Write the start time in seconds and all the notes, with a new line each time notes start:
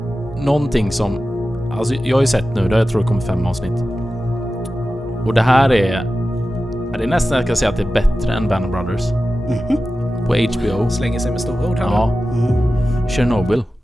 Already playing: A#1 A#2 G#3 A#3 G#4 C#5 D#5
6.72 F#4
8.90 F#5
12.49 impact